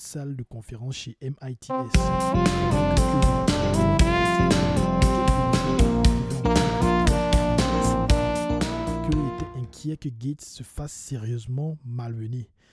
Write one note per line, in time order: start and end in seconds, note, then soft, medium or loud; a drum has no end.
1.69 1.81 C4 medium
1.94 2.13 F1 loud
1.94 2.26 F3 medium
1.94 2.26 G3 medium
1.94 2.26 C4 medium
1.94 2.36 C4 loud
1.94 2.26 G4 medium
1.94 kick loud
1.94 closed hi-hat medium
2.20 closed hi-hat medium
2.34 2.42 F1 medium
2.34 2.65 F3 medium
2.34 2.65 G3 medium
2.34 2.65 C4 medium
2.34 2.73 F4 loud
2.34 2.65 G4 medium
2.45 2.64 F1 medium
2.45 snare loud
2.45 closed hi-hat medium
2.71 3.00 F1 medium
2.71 2.92 F3 medium
2.71 2.93 G3 medium
2.71 2.93 C4 medium
2.71 2.99 D4 loud
2.71 2.93 G4 medium
2.71 closed hi-hat soft
2.96 3.49 F3 medium
2.96 3.49 G3 medium
2.96 3.49 C4 medium
2.96 3.48 C4 loud
2.96 3.49 A4 medium
2.96 kick medium
2.96 closed hi-hat medium
3.22 3.41 F1 loud
3.22 kick medium
3.22 closed hi-hat medium
3.48 3.73 F1 loud
3.48 3.76 D4 medium
3.48 snare loud
3.48 closed hi-hat medium
3.61 3.93 F3 medium
3.61 3.93 G3 medium
3.61 3.93 C4 medium
3.61 3.93 G4 medium
3.73 3.92 G1 medium
3.73 4.00 E4 loud
3.73 closed hi-hat medium
3.99 4.18 F1 medium
3.99 4.31 F3 medium
3.99 4.31 G3 medium
3.99 4.31 C4 medium
3.99 4.53 F4 loud
3.99 4.31 G4 medium
3.99 kick loud
3.99 closed hi-hat medium
4.25 closed hi-hat medium
4.38 4.47 F1 loud
4.38 4.69 F3 medium
4.38 4.70 G3 medium
4.38 4.70 C4 medium
4.38 4.70 G4 medium
4.51 4.69 F1 loud
4.51 4.78 D4 loud
4.51 snare loud
4.51 closed hi-hat medium
4.76 5.05 F1 medium
4.76 4.97 F3 medium
4.76 4.98 G3 medium
4.76 4.98 C4 medium
4.76 5.81 C4 loud
4.76 4.98 G4 medium
4.76 closed hi-hat medium
5.01 5.54 F3 medium
5.01 5.54 G3 medium
5.01 5.54 C4 medium
5.01 5.54 G4 medium
5.01 kick medium
5.01 closed hi-hat medium
5.28 5.46 F1 loud
5.28 kick medium
5.28 closed hi-hat medium
5.53 5.72 F1 loud
5.53 snare loud
5.53 closed hi-hat medium
5.67 5.77 F3 medium
5.67 5.79 G3 medium
5.67 5.79 C4 medium
5.67 5.79 G4 medium
5.78 6.16 A#1 loud
5.78 6.31 F3 medium
5.78 6.31 A#3 medium
5.78 6.17 A#3 medium
5.78 6.31 D4 medium
5.78 6.31 A#4 medium
5.78 kick medium
5.78 closed hi-hat medium
6.05 kick loud
6.05 closed hi-hat medium
6.30 closed hi-hat medium
6.44 6.53 A#1 loud
6.44 6.75 F3 medium
6.44 6.75 A#3 medium
6.44 6.83 A#3 loud
6.44 6.75 D4 medium
6.44 6.75 A#4 medium
6.56 6.74 A#1 loud
6.56 snare loud
6.56 closed hi-hat medium
6.81 7.10 A#1 medium
6.81 7.03 F3 medium
6.81 7.03 A#3 medium
6.81 7.03 D4 medium
6.81 7.10 F4 loud
6.81 7.03 A#4 medium
6.81 closed hi-hat medium
7.07 7.59 F3 medium
7.07 7.59 A#3 medium
7.07 7.59 D4 medium
7.07 7.60 D4 loud
7.07 7.60 A#4 medium
7.07 kick medium
7.07 closed hi-hat loud
7.33 7.51 A#1 loud
7.33 kick medium
7.33 closed hi-hat medium
7.58 7.77 A#1 loud
7.58 8.08 C4 medium
7.58 snare loud
7.58 closed hi-hat medium
7.72 8.03 F3 medium
7.72 8.03 A#3 medium
7.72 8.03 D4 medium
7.72 8.03 A#4 medium
7.84 8.03 A1 medium
7.84 closed hi-hat medium
8.08 8.28 A#1 loud
8.08 8.41 F3 medium
8.08 8.41 A#3 medium
8.08 8.57 D4 loud
8.08 8.42 D4 medium
8.08 8.42 A#4 medium
8.08 kick loud
8.08 closed hi-hat medium
8.35 closed hi-hat medium
8.49 8.58 A#1 medium
8.49 8.80 F3 medium
8.49 8.80 A#3 medium
8.49 8.80 D4 medium
8.49 8.80 A#4 medium
8.61 8.79 A#1 loud
8.61 9.08 E4 loud
8.61 snare loud
8.61 closed hi-hat medium
8.86 9.15 A#1 medium
8.86 9.07 F3 medium
8.86 9.08 A#3 medium
8.86 9.08 D4 medium
8.86 9.08 A#4 medium
8.86 closed hi-hat medium
9.12 9.64 F3 medium
9.12 9.64 A#3 medium
9.12 9.64 D4 medium
9.12 9.85 F4 loud
9.12 9.65 A#4 medium
9.12 kick medium
9.12 high tom medium
9.38 9.56 A#1 medium
9.38 mid tom medium
9.64 9.82 A#1 medium
9.64 mid tom medium
9.77 10.08 F3 medium
9.77 10.08 A#3 medium
9.77 10.08 D4 medium
9.77 10.09 A#4 medium
9.77 mid tom medium
9.89 10.08 A1 medium
9.89 floor tom loud
10.03 floor tom medium